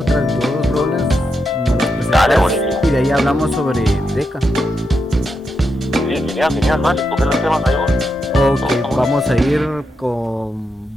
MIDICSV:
0, 0, Header, 1, 6, 480
1, 0, Start_track
1, 0, Tempo, 689655
1, 770, Time_signature, 4, 2, 24, 8
1, 7330, End_track
2, 0, Start_track
2, 0, Title_t, "Clean electric guitar"
2, 0, Program_c, 0, 27
2, 1738, Note_on_c, 0, 57, 71
2, 1741, Note_on_c, 0, 64, 67
2, 1746, Note_on_c, 0, 67, 75
2, 1896, Note_off_c, 0, 57, 0
2, 1898, Note_off_c, 0, 64, 0
2, 1900, Note_off_c, 0, 67, 0
2, 7330, End_track
3, 0, Start_track
3, 0, Title_t, "Tine electric piano"
3, 0, Program_c, 1, 4
3, 0, Control_c, 1, 64, 127
3, 0, Note_on_c, 1, 48, 71
3, 0, Note_on_c, 1, 57, 63
3, 0, Note_on_c, 1, 64, 69
3, 0, Note_on_c, 1, 71, 75
3, 0, Note_on_c, 1, 74, 90
3, 44, Note_off_c, 1, 48, 0
3, 44, Note_on_c, 1, 48, 67
3, 54, Note_off_c, 1, 57, 0
3, 54, Note_on_c, 1, 57, 65
3, 61, Note_on_c, 1, 62, 51
3, 71, Note_off_c, 1, 74, 0
3, 71, Note_on_c, 1, 74, 78
3, 110, Note_off_c, 1, 64, 0
3, 110, Note_on_c, 1, 64, 61
3, 113, Note_off_c, 1, 62, 0
3, 506, Note_off_c, 1, 48, 0
3, 511, Note_off_c, 1, 57, 0
3, 520, Note_off_c, 1, 74, 0
3, 522, Note_on_c, 1, 48, 69
3, 532, Note_on_c, 1, 57, 61
3, 533, Note_off_c, 1, 64, 0
3, 541, Note_on_c, 1, 64, 62
3, 550, Note_on_c, 1, 74, 74
3, 756, Note_off_c, 1, 48, 0
3, 761, Note_off_c, 1, 57, 0
3, 765, Note_off_c, 1, 64, 0
3, 770, Note_off_c, 1, 74, 0
3, 772, Note_on_c, 1, 72, 86
3, 780, Control_c, 1, 64, 0
3, 782, Note_off_c, 1, 71, 0
3, 881, Control_c, 1, 64, 127
3, 1016, Note_on_c, 1, 76, 91
3, 1018, Note_off_c, 1, 72, 0
3, 1237, Note_off_c, 1, 76, 0
3, 1254, Note_on_c, 1, 74, 98
3, 1345, Note_off_c, 1, 74, 0
3, 1452, Note_on_c, 1, 74, 71
3, 1489, Note_off_c, 1, 74, 0
3, 1496, Note_on_c, 1, 72, 89
3, 1502, Note_on_c, 1, 55, 49
3, 1505, Note_on_c, 1, 57, 44
3, 1508, Note_on_c, 1, 64, 58
3, 1840, Note_off_c, 1, 55, 0
3, 1841, Note_off_c, 1, 57, 0
3, 1843, Note_off_c, 1, 64, 0
3, 1946, Note_off_c, 1, 72, 0
3, 1971, Note_on_c, 1, 70, 82
3, 2219, Note_on_c, 1, 58, 54
3, 2220, Control_c, 1, 64, 0
3, 2223, Note_on_c, 1, 60, 51
3, 2227, Note_on_c, 1, 66, 56
3, 2326, Control_c, 1, 64, 127
3, 2449, Note_off_c, 1, 66, 0
3, 2457, Note_on_c, 1, 66, 71
3, 2465, Note_off_c, 1, 70, 0
3, 2671, Note_off_c, 1, 58, 0
3, 2673, Note_off_c, 1, 60, 0
3, 2677, Note_off_c, 1, 66, 0
3, 2696, Note_on_c, 1, 67, 79
3, 2699, Control_c, 1, 64, 0
3, 2823, Control_c, 1, 64, 127
3, 3145, Note_off_c, 1, 67, 0
3, 3173, Note_on_c, 1, 69, 66
3, 3419, Note_on_c, 1, 57, 51
3, 3423, Note_on_c, 1, 60, 48
3, 3424, Note_on_c, 1, 65, 57
3, 4104, Note_off_c, 1, 69, 0
3, 4107, Note_off_c, 1, 57, 0
3, 4109, Note_off_c, 1, 60, 0
3, 4110, Note_off_c, 1, 65, 0
3, 4136, Note_on_c, 1, 54, 58
3, 4140, Control_c, 1, 64, 0
3, 4140, Note_on_c, 1, 61, 53
3, 4141, Note_on_c, 1, 65, 66
3, 4279, Control_c, 1, 64, 127
3, 4589, Note_off_c, 1, 54, 0
3, 4591, Note_off_c, 1, 61, 0
3, 4592, Note_off_c, 1, 65, 0
3, 4618, Note_on_c, 1, 53, 52
3, 4620, Control_c, 1, 64, 0
3, 4622, Note_on_c, 1, 72, 82
3, 4624, Note_on_c, 1, 60, 43
3, 4627, Note_on_c, 1, 64, 53
3, 4734, Control_c, 1, 64, 127
3, 4858, Note_on_c, 1, 76, 91
3, 4864, Note_off_c, 1, 72, 0
3, 5097, Note_on_c, 1, 74, 89
3, 5101, Note_off_c, 1, 76, 0
3, 5203, Note_off_c, 1, 74, 0
3, 5333, Note_off_c, 1, 53, 0
3, 5335, Note_off_c, 1, 60, 0
3, 5339, Note_off_c, 1, 64, 0
3, 5340, Note_on_c, 1, 72, 80
3, 5342, Note_on_c, 1, 53, 43
3, 5344, Note_on_c, 1, 60, 44
3, 5348, Note_on_c, 1, 64, 50
3, 5553, Note_off_c, 1, 53, 0
3, 5554, Note_off_c, 1, 60, 0
3, 5556, Note_off_c, 1, 64, 0
3, 5779, Note_on_c, 1, 73, 55
3, 5793, Note_off_c, 1, 72, 0
3, 5812, Note_off_c, 1, 73, 0
3, 5817, Note_on_c, 1, 74, 88
3, 6296, Note_on_c, 1, 76, 83
3, 6308, Note_off_c, 1, 74, 0
3, 6517, Note_off_c, 1, 76, 0
3, 6539, Control_c, 1, 64, 0
3, 6673, Control_c, 1, 64, 127
3, 7330, End_track
4, 0, Start_track
4, 0, Title_t, "Fretless electric bass"
4, 0, Program_c, 2, 35
4, 54, Note_on_c, 2, 33, 79
4, 266, Note_off_c, 2, 33, 0
4, 447, Note_on_c, 2, 35, 77
4, 524, Note_off_c, 2, 35, 0
4, 696, Note_on_c, 2, 28, 75
4, 768, Note_off_c, 2, 28, 0
4, 772, Note_on_c, 2, 29, 86
4, 985, Note_off_c, 2, 29, 0
4, 1168, Note_on_c, 2, 33, 77
4, 1458, Note_off_c, 2, 33, 0
4, 1653, Note_on_c, 2, 35, 64
4, 1727, Note_off_c, 2, 35, 0
4, 1975, Note_on_c, 2, 36, 80
4, 2187, Note_off_c, 2, 36, 0
4, 2216, Note_on_c, 2, 38, 97
4, 2349, Note_off_c, 2, 38, 0
4, 2369, Note_on_c, 2, 38, 90
4, 2445, Note_off_c, 2, 38, 0
4, 2608, Note_on_c, 2, 30, 87
4, 2684, Note_off_c, 2, 30, 0
4, 2694, Note_on_c, 2, 31, 98
4, 2906, Note_off_c, 2, 31, 0
4, 3085, Note_on_c, 2, 33, 75
4, 3376, Note_off_c, 2, 33, 0
4, 3571, Note_on_c, 2, 35, 75
4, 3646, Note_off_c, 2, 35, 0
4, 3895, Note_on_c, 2, 36, 75
4, 4107, Note_off_c, 2, 36, 0
4, 4131, Note_on_c, 2, 39, 102
4, 4266, Note_off_c, 2, 39, 0
4, 4285, Note_on_c, 2, 39, 84
4, 4362, Note_off_c, 2, 39, 0
4, 4523, Note_on_c, 2, 37, 80
4, 4601, Note_off_c, 2, 37, 0
4, 4611, Note_on_c, 2, 38, 104
4, 4824, Note_off_c, 2, 38, 0
4, 5003, Note_on_c, 2, 33, 81
4, 5295, Note_off_c, 2, 33, 0
4, 5491, Note_on_c, 2, 35, 75
4, 5565, Note_off_c, 2, 35, 0
4, 5814, Note_on_c, 2, 36, 85
4, 6026, Note_off_c, 2, 36, 0
4, 6203, Note_on_c, 2, 38, 79
4, 6281, Note_off_c, 2, 38, 0
4, 6446, Note_on_c, 2, 35, 81
4, 6527, Note_off_c, 2, 35, 0
4, 6532, Note_on_c, 2, 36, 91
4, 6705, Note_off_c, 2, 36, 0
4, 7330, End_track
5, 0, Start_track
5, 0, Title_t, "Muted fretless electric bass strokes"
5, 305, Note_on_c, 9, 29, 41
5, 375, Note_off_c, 9, 29, 0
5, 1499, Note_on_c, 9, 29, 41
5, 1568, Note_off_c, 9, 29, 0
5, 1891, Note_on_c, 9, 29, 47
5, 1960, Note_off_c, 9, 29, 0
5, 3418, Note_on_c, 9, 29, 44
5, 3487, Note_off_c, 9, 29, 0
5, 3808, Note_on_c, 9, 29, 48
5, 3878, Note_off_c, 9, 29, 0
5, 5338, Note_on_c, 9, 29, 44
5, 5407, Note_off_c, 9, 29, 0
5, 5729, Note_on_c, 9, 29, 50
5, 5799, Note_off_c, 9, 29, 0
5, 6053, Note_on_c, 9, 29, 42
5, 6122, Note_off_c, 9, 29, 0
5, 7330, End_track
6, 0, Start_track
6, 0, Title_t, "Drums"
6, 51, Note_on_c, 9, 36, 82
6, 56, Note_on_c, 9, 42, 53
6, 121, Note_off_c, 9, 36, 0
6, 126, Note_off_c, 9, 42, 0
6, 198, Note_on_c, 9, 42, 42
6, 268, Note_off_c, 9, 42, 0
6, 284, Note_on_c, 9, 42, 67
6, 305, Note_on_c, 9, 37, 91
6, 353, Note_off_c, 9, 42, 0
6, 374, Note_off_c, 9, 37, 0
6, 439, Note_on_c, 9, 42, 38
6, 445, Note_on_c, 9, 36, 74
6, 508, Note_off_c, 9, 42, 0
6, 514, Note_off_c, 9, 36, 0
6, 530, Note_on_c, 9, 42, 51
6, 599, Note_off_c, 9, 42, 0
6, 684, Note_on_c, 9, 42, 37
6, 754, Note_off_c, 9, 42, 0
6, 767, Note_on_c, 9, 42, 81
6, 770, Note_on_c, 9, 36, 87
6, 781, Note_on_c, 9, 82, 65
6, 837, Note_off_c, 9, 42, 0
6, 840, Note_off_c, 9, 36, 0
6, 851, Note_off_c, 9, 82, 0
6, 921, Note_on_c, 9, 82, 39
6, 930, Note_on_c, 9, 42, 40
6, 990, Note_off_c, 9, 82, 0
6, 1000, Note_off_c, 9, 42, 0
6, 1012, Note_on_c, 9, 42, 48
6, 1081, Note_off_c, 9, 42, 0
6, 1152, Note_on_c, 9, 42, 44
6, 1163, Note_on_c, 9, 36, 68
6, 1171, Note_on_c, 9, 82, 37
6, 1222, Note_off_c, 9, 42, 0
6, 1233, Note_off_c, 9, 36, 0
6, 1240, Note_off_c, 9, 82, 0
6, 1251, Note_on_c, 9, 26, 56
6, 1251, Note_on_c, 9, 82, 64
6, 1253, Note_on_c, 9, 42, 76
6, 1269, Note_on_c, 9, 37, 93
6, 1321, Note_off_c, 9, 26, 0
6, 1321, Note_off_c, 9, 82, 0
6, 1323, Note_off_c, 9, 42, 0
6, 1339, Note_off_c, 9, 37, 0
6, 1400, Note_on_c, 9, 42, 41
6, 1407, Note_on_c, 9, 82, 36
6, 1469, Note_off_c, 9, 42, 0
6, 1477, Note_off_c, 9, 82, 0
6, 1490, Note_on_c, 9, 42, 56
6, 1495, Note_on_c, 9, 36, 86
6, 1560, Note_off_c, 9, 42, 0
6, 1565, Note_off_c, 9, 36, 0
6, 1640, Note_on_c, 9, 42, 36
6, 1641, Note_on_c, 9, 82, 38
6, 1648, Note_on_c, 9, 36, 85
6, 1660, Note_on_c, 9, 37, 32
6, 1709, Note_off_c, 9, 42, 0
6, 1711, Note_off_c, 9, 82, 0
6, 1718, Note_off_c, 9, 36, 0
6, 1725, Note_on_c, 9, 82, 64
6, 1729, Note_off_c, 9, 37, 0
6, 1734, Note_on_c, 9, 42, 70
6, 1794, Note_off_c, 9, 82, 0
6, 1803, Note_off_c, 9, 42, 0
6, 1885, Note_on_c, 9, 82, 46
6, 1886, Note_on_c, 9, 42, 40
6, 1954, Note_off_c, 9, 82, 0
6, 1955, Note_off_c, 9, 42, 0
6, 1972, Note_on_c, 9, 36, 87
6, 1977, Note_on_c, 9, 42, 57
6, 2041, Note_off_c, 9, 36, 0
6, 2047, Note_off_c, 9, 42, 0
6, 2117, Note_on_c, 9, 42, 43
6, 2133, Note_on_c, 9, 82, 40
6, 2187, Note_off_c, 9, 42, 0
6, 2202, Note_off_c, 9, 82, 0
6, 2202, Note_on_c, 9, 42, 69
6, 2215, Note_on_c, 9, 26, 62
6, 2215, Note_on_c, 9, 82, 59
6, 2223, Note_on_c, 9, 37, 105
6, 2272, Note_off_c, 9, 42, 0
6, 2285, Note_off_c, 9, 26, 0
6, 2285, Note_off_c, 9, 82, 0
6, 2293, Note_off_c, 9, 37, 0
6, 2360, Note_on_c, 9, 42, 39
6, 2369, Note_on_c, 9, 82, 42
6, 2430, Note_off_c, 9, 42, 0
6, 2438, Note_off_c, 9, 82, 0
6, 2449, Note_on_c, 9, 42, 51
6, 2461, Note_on_c, 9, 82, 38
6, 2518, Note_off_c, 9, 42, 0
6, 2531, Note_off_c, 9, 82, 0
6, 2604, Note_on_c, 9, 42, 42
6, 2605, Note_on_c, 9, 82, 41
6, 2673, Note_off_c, 9, 42, 0
6, 2675, Note_off_c, 9, 82, 0
6, 2686, Note_on_c, 9, 42, 78
6, 2689, Note_on_c, 9, 36, 87
6, 2697, Note_on_c, 9, 82, 61
6, 2756, Note_off_c, 9, 42, 0
6, 2759, Note_off_c, 9, 36, 0
6, 2766, Note_off_c, 9, 82, 0
6, 2837, Note_on_c, 9, 82, 41
6, 2845, Note_on_c, 9, 42, 38
6, 2907, Note_off_c, 9, 82, 0
6, 2915, Note_off_c, 9, 42, 0
6, 2930, Note_on_c, 9, 42, 54
6, 2999, Note_off_c, 9, 42, 0
6, 3069, Note_on_c, 9, 42, 44
6, 3081, Note_on_c, 9, 36, 80
6, 3086, Note_on_c, 9, 82, 43
6, 3100, Note_on_c, 9, 37, 26
6, 3139, Note_off_c, 9, 42, 0
6, 3151, Note_off_c, 9, 36, 0
6, 3156, Note_off_c, 9, 82, 0
6, 3168, Note_on_c, 9, 26, 66
6, 3168, Note_on_c, 9, 82, 62
6, 3169, Note_off_c, 9, 37, 0
6, 3171, Note_on_c, 9, 42, 73
6, 3188, Note_on_c, 9, 37, 97
6, 3238, Note_off_c, 9, 26, 0
6, 3238, Note_off_c, 9, 82, 0
6, 3241, Note_off_c, 9, 42, 0
6, 3257, Note_off_c, 9, 37, 0
6, 3322, Note_on_c, 9, 42, 42
6, 3322, Note_on_c, 9, 82, 38
6, 3391, Note_off_c, 9, 42, 0
6, 3392, Note_off_c, 9, 82, 0
6, 3412, Note_on_c, 9, 42, 54
6, 3415, Note_on_c, 9, 36, 88
6, 3481, Note_off_c, 9, 42, 0
6, 3485, Note_off_c, 9, 36, 0
6, 3552, Note_on_c, 9, 82, 43
6, 3564, Note_on_c, 9, 42, 36
6, 3568, Note_on_c, 9, 36, 83
6, 3583, Note_on_c, 9, 37, 31
6, 3621, Note_off_c, 9, 82, 0
6, 3633, Note_off_c, 9, 42, 0
6, 3637, Note_off_c, 9, 36, 0
6, 3637, Note_on_c, 9, 82, 61
6, 3653, Note_off_c, 9, 37, 0
6, 3658, Note_on_c, 9, 42, 79
6, 3707, Note_off_c, 9, 82, 0
6, 3728, Note_off_c, 9, 42, 0
6, 3792, Note_on_c, 9, 82, 41
6, 3808, Note_on_c, 9, 42, 41
6, 3861, Note_off_c, 9, 82, 0
6, 3877, Note_off_c, 9, 42, 0
6, 3892, Note_on_c, 9, 36, 80
6, 3900, Note_on_c, 9, 42, 58
6, 3962, Note_off_c, 9, 36, 0
6, 3969, Note_off_c, 9, 42, 0
6, 4043, Note_on_c, 9, 42, 41
6, 4046, Note_on_c, 9, 82, 42
6, 4112, Note_off_c, 9, 42, 0
6, 4115, Note_off_c, 9, 82, 0
6, 4126, Note_on_c, 9, 42, 68
6, 4130, Note_on_c, 9, 26, 59
6, 4130, Note_on_c, 9, 82, 63
6, 4147, Note_on_c, 9, 37, 104
6, 4196, Note_off_c, 9, 42, 0
6, 4199, Note_off_c, 9, 26, 0
6, 4199, Note_off_c, 9, 82, 0
6, 4217, Note_off_c, 9, 37, 0
6, 4281, Note_on_c, 9, 42, 36
6, 4286, Note_on_c, 9, 82, 43
6, 4351, Note_off_c, 9, 42, 0
6, 4355, Note_off_c, 9, 82, 0
6, 4373, Note_on_c, 9, 42, 56
6, 4380, Note_on_c, 9, 82, 37
6, 4442, Note_off_c, 9, 42, 0
6, 4449, Note_off_c, 9, 82, 0
6, 4521, Note_on_c, 9, 82, 42
6, 4523, Note_on_c, 9, 42, 43
6, 4591, Note_off_c, 9, 82, 0
6, 4592, Note_off_c, 9, 42, 0
6, 4608, Note_on_c, 9, 42, 81
6, 4609, Note_on_c, 9, 36, 84
6, 4615, Note_on_c, 9, 82, 61
6, 4678, Note_off_c, 9, 36, 0
6, 4678, Note_off_c, 9, 42, 0
6, 4685, Note_off_c, 9, 82, 0
6, 4757, Note_on_c, 9, 82, 41
6, 4768, Note_on_c, 9, 42, 37
6, 4827, Note_off_c, 9, 82, 0
6, 4838, Note_off_c, 9, 42, 0
6, 4851, Note_on_c, 9, 42, 52
6, 4921, Note_off_c, 9, 42, 0
6, 4990, Note_on_c, 9, 42, 40
6, 5001, Note_on_c, 9, 36, 77
6, 5010, Note_on_c, 9, 82, 40
6, 5060, Note_off_c, 9, 42, 0
6, 5070, Note_off_c, 9, 36, 0
6, 5079, Note_off_c, 9, 82, 0
6, 5092, Note_on_c, 9, 26, 64
6, 5092, Note_on_c, 9, 42, 69
6, 5092, Note_on_c, 9, 82, 64
6, 5109, Note_on_c, 9, 37, 100
6, 5162, Note_off_c, 9, 26, 0
6, 5162, Note_off_c, 9, 42, 0
6, 5162, Note_off_c, 9, 82, 0
6, 5178, Note_off_c, 9, 37, 0
6, 5243, Note_on_c, 9, 42, 39
6, 5247, Note_on_c, 9, 82, 41
6, 5312, Note_off_c, 9, 42, 0
6, 5317, Note_off_c, 9, 82, 0
6, 5328, Note_on_c, 9, 42, 58
6, 5333, Note_on_c, 9, 36, 90
6, 5397, Note_off_c, 9, 42, 0
6, 5403, Note_off_c, 9, 36, 0
6, 5479, Note_on_c, 9, 82, 38
6, 5481, Note_on_c, 9, 42, 36
6, 5486, Note_on_c, 9, 36, 83
6, 5501, Note_on_c, 9, 37, 33
6, 5549, Note_off_c, 9, 82, 0
6, 5550, Note_off_c, 9, 42, 0
6, 5556, Note_off_c, 9, 36, 0
6, 5563, Note_on_c, 9, 82, 65
6, 5570, Note_off_c, 9, 37, 0
6, 5574, Note_on_c, 9, 42, 83
6, 5633, Note_off_c, 9, 82, 0
6, 5643, Note_off_c, 9, 42, 0
6, 5720, Note_on_c, 9, 82, 42
6, 5725, Note_on_c, 9, 42, 39
6, 5789, Note_off_c, 9, 82, 0
6, 5795, Note_off_c, 9, 42, 0
6, 5811, Note_on_c, 9, 36, 78
6, 5815, Note_on_c, 9, 42, 58
6, 5880, Note_off_c, 9, 36, 0
6, 5885, Note_off_c, 9, 42, 0
6, 5959, Note_on_c, 9, 42, 38
6, 5970, Note_on_c, 9, 82, 44
6, 6029, Note_off_c, 9, 42, 0
6, 6039, Note_off_c, 9, 82, 0
6, 6045, Note_on_c, 9, 42, 68
6, 6053, Note_on_c, 9, 26, 61
6, 6053, Note_on_c, 9, 82, 55
6, 6066, Note_on_c, 9, 37, 102
6, 6115, Note_off_c, 9, 42, 0
6, 6123, Note_off_c, 9, 26, 0
6, 6123, Note_off_c, 9, 82, 0
6, 6136, Note_off_c, 9, 37, 0
6, 6199, Note_on_c, 9, 42, 39
6, 6206, Note_on_c, 9, 82, 43
6, 6269, Note_off_c, 9, 42, 0
6, 6276, Note_off_c, 9, 82, 0
6, 6289, Note_on_c, 9, 46, 39
6, 6296, Note_on_c, 9, 82, 37
6, 6359, Note_off_c, 9, 46, 0
6, 6365, Note_off_c, 9, 82, 0
6, 6442, Note_on_c, 9, 42, 42
6, 6442, Note_on_c, 9, 82, 44
6, 6512, Note_off_c, 9, 42, 0
6, 6512, Note_off_c, 9, 82, 0
6, 6528, Note_on_c, 9, 49, 73
6, 6529, Note_on_c, 9, 36, 95
6, 6548, Note_on_c, 9, 38, 99
6, 6598, Note_off_c, 9, 36, 0
6, 6598, Note_off_c, 9, 49, 0
6, 6617, Note_off_c, 9, 38, 0
6, 7330, End_track
0, 0, End_of_file